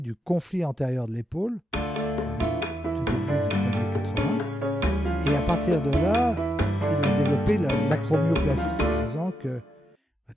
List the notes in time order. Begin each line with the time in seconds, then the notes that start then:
1.73 D2 D3 A3 D4 F4 A4 D5, high bongo, high timbale, claves
1.95 A3 A4 D5, high bongo, high timbale
2.18 high bongo, low timbale
2.39 E2 E3 A3 D4 E4 F4 E5, high timbale
2.62 muted steel-string acoustic guitar stroke, high bongo, high timbale, claves
2.84 E3 E4 E5, high bongo
3.06 G2 D3 G3 D4 E4, high bongo, low bongo, high timbale, low timbale
3.28 D3 D4 D5, high bongo
3.50 D3 G3 A#3 D4 A4 D5, high bongo, high timbale, claves
3.73 G3 G4 A4, high timbale
3.95 high bongo, low timbale
4.16 A2 C#3 G3 A#3 C#4 D4 A4 C#5, high bongo, high timbale, claves
4.39 muted steel-string acoustic guitar stroke, high bongo
4.61 C#3 C#4 C#5, high bongo
4.82 D2 E3 G3 C#4 E4, high bongo, low bongo, high timbale, low timbale, claves
5.04 F3 F4 F5, high bongo
5.26 D3 A3 D4 F4 A4 D5, high bongo, high timbale, claves, maracas
5.49 A3 A4 D5, high bongo, high timbale, maracas
5.71 high bongo, low timbale, maracas
5.93 E2 E3 A3 D4 E4 F4 E5, high timbale, maracas
6.15 muted steel-string acoustic guitar stroke, high bongo, high timbale, claves, maracas
6.37 E3 E4 E5, high bongo
6.59 G2 D3 G3 D4 E4, high bongo, low bongo, high timbale, low timbale, maracas
6.81 D3 D4 D5, high bongo, maracas
7.03 D3 G3 A#3 D4 A4 D5, high bongo, high timbale, claves, maracas
7.25 G3 G4 A4, high timbale
7.47 high bongo, low timbale, maracas
7.69 A2 C#3 G3 A#3 C#4 D4 A4 C#5, high bongo, high timbale, claves, maracas
7.91 muted steel-string acoustic guitar stroke, high bongo, maracas
8.13 C#3 C#4 C#5, high bongo
8.35 D2 E3 G3 C#4 E4, high bongo, high timbale, low timbale, claves, maracas
8.50 low bongo
8.57 F3 F4 F5, maracas
8.65 low bongo
8.79 D2 D3 A3 D4 F4 A4 D5, low bongo, low timbale, claves, maracas